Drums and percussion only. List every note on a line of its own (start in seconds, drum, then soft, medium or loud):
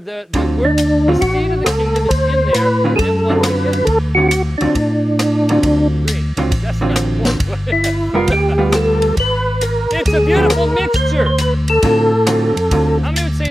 0.33 kick soft
0.33 ride soft
0.78 hi-hat pedal medium
0.78 ride medium
1.22 kick soft
1.22 ride medium
1.66 cross-stick medium
1.66 hi-hat pedal medium
1.66 ride medium
1.96 ride soft
2.10 kick soft
2.10 ride medium
2.54 hi-hat pedal soft
2.54 ride medium
2.99 kick soft
2.99 ride medium
3.43 cross-stick medium
3.43 hi-hat pedal medium
3.43 ride medium
3.73 ride soft
3.87 kick soft
3.87 ride medium
4.31 hi-hat pedal medium
4.31 ride medium
4.61 ride soft
4.75 kick soft
4.75 ride soft
5.19 cross-stick medium
5.19 hi-hat pedal medium
5.19 ride medium
5.49 ride soft
5.63 kick soft
5.63 ride medium
6.08 hi-hat pedal soft
6.08 ride medium
6.37 ride soft
6.51 kick soft
6.51 ride soft
6.96 cross-stick medium
6.96 hi-hat pedal medium
6.96 ride medium
7.25 snare soft
7.25 ride soft
7.40 kick soft
7.40 ride medium
7.84 hi-hat pedal medium
7.84 ride medium
8.28 kick soft
8.28 ride medium
8.72 cross-stick medium
8.72 hi-hat pedal soft
8.72 ride medium
9.02 ride soft
9.17 kick soft
9.17 ride medium
9.61 hi-hat pedal soft
9.61 ride medium
9.91 ride soft
10.06 kick soft
10.06 ride medium
10.50 cross-stick medium
10.50 hi-hat pedal soft
10.50 ride medium
10.94 kick soft
10.94 ride medium
11.38 hi-hat pedal medium
11.38 ride medium
11.68 ride soft
11.82 kick soft
11.82 ride medium
12.27 cross-stick medium
12.27 hi-hat pedal soft
12.27 ride medium
12.57 ride soft
12.71 kick soft
12.71 ride medium
13.16 hi-hat pedal medium
13.16 ride medium
13.45 ride soft